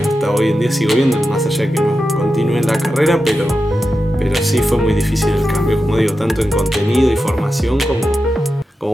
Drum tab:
HH |x-----------------x-----------------------------x-----------x-----x-----------------x-----------|x-----------------x-----------------------------x--x--x--x--x-----x-----x-----------o-----------|x-----------------x-----------------------------x-----------x-----x-----------------x-----------|x-----------------x-----------------------------x-----------x-----x-----x---x---x---x-----------|
CP |------------------------------------------------x-----------------------------------------------|------------------------------------------------------------------------------------x-----------|------------------------------------------------x-----------------------------------------------|------------------------------------------------------------------------------------x-----------|
SD |------------------------------------------------------------------------------------------------|------------------------------------------------------r-----r-----------------------------------|------------------------------------------------------------------------------------------------|------------------------------------------------------------r-----------------------------------|

HH |x-----------------x-----------------------------x-----------x-----x-----------------x-----------|
CP |------------------------------------------------x-----------------------------------------------|
SD |------------------------------------------------------------------------------------------------|